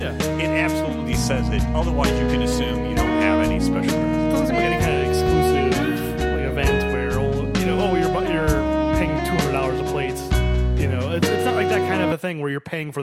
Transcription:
0.00 1.10 D#2 medium
0.00 0.20 B2 medium
0.00 0.19 D#3 medium
0.00 0.66 G#3 medium
0.00 1.59 D#4 medium
0.00 2.04 G#4 loud
0.00 shaker soft
0.20 2.04 D#3 medium
0.20 0.91 D#4 medium
0.20 snare loud
0.20 shaker loud
0.44 snare soft
0.44 shaker soft
0.67 2.97 G#3 medium
0.67 snare soft
0.67 shaker medium
0.90 1.84 A#3 medium
0.90 shaker soft
1.13 2.93 B1 loud
1.13 2.05 B2 medium
1.13 kick medium
1.13 snare soft
1.13 shaker medium
1.37 shaker soft
1.59 2.51 D#4 medium
1.59 kick medium
1.59 snare soft
1.59 shaker medium
1.81 2.99 B3 loud
1.81 snare soft
1.81 shaker soft
2.04 3.88 D#3 medium
2.04 2.96 G#4 medium
2.04 snare loud
2.04 shaker loud
2.28 snare soft
2.28 shaker soft
2.50 3.44 D#4 medium
2.50 snare soft
2.50 shaker medium
2.75 shaker soft
2.97 3.41 D#2 loud
2.97 6.64 D#2 medium
2.97 4.35 A#3 medium
2.97 3.59 D#4 loud
2.97 5.81 F#4 medium
2.97 kick medium
2.97 snare soft
2.97 shaker medium
3.20 snare soft
3.20 shaker soft
3.44 4.77 A#1 medium
3.44 snare soft
3.44 shaker medium
3.59 3.90 C#4 medium
3.66 shaker soft
3.88 5.72 D#3 medium
3.88 4.50 D#4 medium
3.88 snare medium
3.88 shaker loud
4.13 shaker soft
4.34 5.27 A#3 medium
4.34 snare soft
4.34 shaker medium
4.52 4.80 F4 loud
4.58 snare soft
4.58 shaker soft
4.80 5.69 D#2 loud
4.80 5.73 A#2 medium
4.80 6.15 F#4 loud
4.80 kick medium
4.80 snare soft
4.80 shaker loud
5.05 shaker soft
5.26 6.60 A#3 medium
5.26 kick medium
5.26 snare soft
5.26 shaker medium
5.51 shaker soft
5.72 6.15 A#1 medium
5.72 6.63 D#3 medium
5.72 6.21 D#4 medium
5.72 snare loud
5.72 shaker loud
5.95 snare soft
6.17 6.61 C#2 medium
6.17 6.65 F#4 medium
6.17 6.33 F#4 medium
6.17 snare soft
6.17 shaker medium
6.62 7.08 C#2 medium
6.62 7.55 C#3 medium
6.62 7.54 F#3 medium
6.62 8.01 G#3 medium
6.62 7.11 C#4 medium
6.62 8.93 F#4 medium
6.62 kick medium
6.62 snare soft
6.62 shaker medium
6.67 10.44 G#4 loud
6.89 shaker soft
7.10 8.44 G#1 loud
7.10 10.27 C#4 medium
7.10 snare soft
7.10 shaker medium
7.32 snare soft
7.32 shaker soft
7.54 9.38 F#3 medium
7.54 8.29 F#4 loud
7.54 snare loud
7.59 shaker loud
7.78 snare soft
7.82 shaker soft
8.02 10.31 G#3 medium
8.02 snare soft
8.02 shaker medium
8.27 9.20 D#4 loud
8.27 shaker soft
8.47 10.28 C#2 loud
8.47 9.85 C#3 medium
8.47 kick medium
8.47 snare soft
8.47 shaker loud
8.72 shaker soft
8.93 10.27 F#4 medium
8.93 kick medium
8.93 snare soft
8.93 shaker medium
9.16 9.42 F4 loud
9.16 snare soft
9.38 9.85 D#3 medium
9.38 10.33 F#4 medium
9.38 snare medium
9.38 shaker medium
9.62 snare soft
9.62 shaker soft
9.85 10.31 C#3 medium
9.85 snare soft
9.85 shaker medium
10.08 snare soft
10.08 shaker soft
10.30 10.76 B1 medium
10.30 11.24 B2 medium
10.30 11.73 B3 medium
10.30 11.27 F#4 loud
10.30 kick medium
10.30 snare soft
10.35 shaker medium
10.54 snare soft
10.54 shaker soft
10.77 12.12 F#2 medium
10.77 12.12 C#4 medium
10.77 snare soft
10.77 shaker medium
11.00 snare soft
11.00 shaker soft
11.22 12.12 D#3 medium
11.22 11.96 F#4 loud
11.22 12.12 A#4 loud
11.22 snare loud
11.22 shaker loud
11.45 snare soft
11.45 shaker soft
11.68 snare soft
11.68 shaker medium
11.73 12.12 B3 medium
11.94 12.12 D#4 loud
11.94 shaker soft

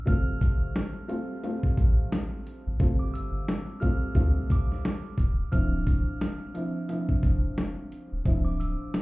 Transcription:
0.06 0.58 G1 loud
0.06 1.02 G3 loud
0.06 1.03 A3 medium
0.06 1.03 C4 medium
0.06 1.03 F4 loud
0.06 0.93 F6 loud
0.06 kick loud
0.06 closed hi-hat medium
0.41 kick loud
0.41 closed hi-hat medium
0.76 snare loud
0.76 closed hi-hat medium
1.08 1.41 G3 loud
1.08 1.41 A3 medium
1.08 1.41 C4 medium
1.08 1.41 F4 loud
1.08 closed hi-hat medium
1.43 2.71 G3 medium
1.43 2.71 A3 medium
1.43 2.72 C4 medium
1.43 2.72 F4 loud
1.43 closed hi-hat loud
1.63 1.69 A1 soft
1.63 kick medium
1.77 2.03 A1 loud
1.77 kick loud
1.77 closed hi-hat medium
2.12 snare loud
2.12 closed hi-hat medium
2.47 closed hi-hat medium
2.67 2.77 G#1 medium
2.79 3.31 G1 loud
2.79 3.76 G3 medium
2.79 3.76 A3 medium
2.79 3.76 C4 medium
2.79 3.76 F4 medium
2.79 kick loud
2.79 closed hi-hat medium
2.99 3.12 D6 medium
3.14 3.78 E6 medium
3.14 closed hi-hat medium
3.48 snare loud
3.48 closed hi-hat medium
3.80 4.13 G3 loud
3.80 4.14 A3 medium
3.80 4.14 C4 medium
3.80 4.14 F4 loud
3.80 4.45 F6 medium
3.80 kick medium
3.80 closed hi-hat medium
4.15 4.41 D2 loud
4.15 5.27 G3 medium
4.15 5.27 A3 medium
4.15 5.28 C4 medium
4.15 5.28 F4 loud
4.15 kick medium
4.15 closed hi-hat loud
4.50 5.49 D6 medium
4.50 kick loud
4.50 closed hi-hat medium
4.72 snare soft
4.85 snare loud
4.85 closed hi-hat medium
5.18 5.44 D#1 loud
5.18 kick medium
5.18 closed hi-hat medium
5.52 6.04 D1 loud
5.52 6.48 F3 medium
5.52 6.48 C4 medium
5.52 6.48 D4 medium
5.52 6.49 E4 medium
5.52 6.37 F6 loud
5.52 kick loud
5.52 closed hi-hat medium
5.87 kick medium
5.87 closed hi-hat medium
6.21 snare loud
6.21 closed hi-hat medium
6.54 6.86 F3 medium
6.54 6.87 C4 medium
6.54 6.87 D4 medium
6.54 6.87 E4 loud
6.54 closed hi-hat medium
6.89 8.17 F3 medium
6.89 8.17 C4 medium
6.89 8.17 D4 medium
6.89 8.17 E4 loud
6.89 closed hi-hat medium
7.09 7.14 F1 soft
7.09 kick medium
7.23 7.49 F1 loud
7.23 kick medium
7.23 closed hi-hat medium
7.58 snare loud
7.58 closed hi-hat medium
7.92 closed hi-hat medium
8.12 8.22 D#1 medium
8.25 8.77 D1 loud
8.25 9.02 F3 medium
8.25 9.02 C4 medium
8.25 9.02 D4 medium
8.25 9.02 E4 loud
8.25 kick loud
8.25 closed hi-hat medium
8.45 8.57 D6 medium
8.60 9.02 E6 medium
8.60 closed hi-hat medium
8.94 snare loud
8.94 closed hi-hat medium

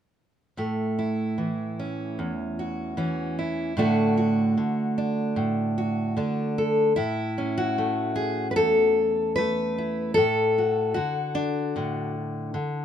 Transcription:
0.57 2.18 A2 medium
0.57 3.78 A3 soft
0.99 2.59 E4 soft
1.38 2.96 E3 soft
1.79 2.97 C#4 soft
2.19 3.77 E2 soft
2.59 3.38 F#4 soft
2.97 3.72 E3 medium
2.97 3.72 C#4 medium
3.39 3.78 E4 soft
3.77 4.56 A2 medium
3.77 4.56 D3 medium
3.77 6.92 A3 medium
3.77 4.97 D4 medium
3.77 4.16 F#4 medium
4.17 5.76 F#4 soft
4.57 6.15 D3 medium
4.98 6.16 D4 soft
5.36 6.16 A2 medium
5.78 6.57 F#4 soft
6.17 6.97 D3 medium
6.17 6.92 D4 medium
6.58 6.93 A4 medium
6.96 8.58 A2 medium
6.96 8.15 E4 medium
7.38 10.13 C#4 soft
7.58 8.98 F#4 medium
7.78 9.37 A3 soft
8.16 8.49 G#4 medium
8.51 8.56 B4 medium
8.56 10.17 E2 medium
8.56 9.35 A4 medium
9.36 10.12 A3 medium
9.36 10.14 B4 medium
9.78 10.13 E4 soft
10.14 10.97 A2 medium
10.14 11.74 A4 medium
10.58 10.93 F#4 soft
10.94 11.75 D3 medium
10.94 12.14 F#4 medium
11.35 12.84 D4 medium
11.76 12.55 A2 medium
11.76 12.53 D3 soft
12.54 12.84 D3 medium

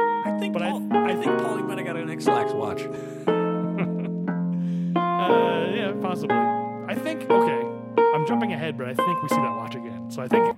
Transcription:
0.00 0.24 G#2 medium
0.00 1.25 D#3 soft
0.00 1.22 C4 soft
0.00 1.21 D#4 soft
0.00 0.92 A#4 loud
0.25 0.91 G#2 medium
0.91 1.24 A#2 medium
0.91 1.26 G#4 medium
1.25 2.25 C3 medium
1.25 3.27 D#3 soft
1.25 3.23 A#3 soft
1.25 3.24 D#4 soft
1.25 2.27 F#4 medium
2.26 3.23 C3 medium
2.26 3.27 G#4 medium
3.27 4.26 F2 medium
3.27 6.78 F3 soft
3.27 5.25 A3 soft
3.27 5.25 D#4 soft
3.27 4.95 A4 loud
4.28 5.28 F2 medium
4.96 5.29 F4 medium
5.28 6.29 A#2 medium
5.28 9.27 C#3 soft
5.28 10.51 G#3 soft
5.28 6.96 C4 soft
5.28 6.29 A#4 loud
6.30 7.29 A#2 medium
6.30 7.30 G#4 medium
6.96 10.51 C4 soft
7.29 8.28 A#2 medium
7.29 7.96 A#4 loud
7.98 8.97 A#4 loud
8.29 9.26 A#2 medium
8.99 9.30 C5 medium
9.31 10.30 A#2 medium
9.31 10.32 C5 medium
10.31 10.51 A#2 medium
10.31 10.51 A#4 medium

